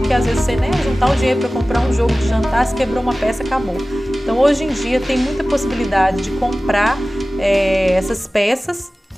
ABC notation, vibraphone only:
X:1
M:4/4
L:1/8
Q:"Swing 16ths" 1/4=88
K:Ephr
V:1 name="Vibraphone"
[A,CEG]3 [A,CEG]4- [A,CEG] | [B,DEG]3 [B,DEG]4- [B,DEG] | [B,DEG]3 [B,DEG]4- [B,DEG] |]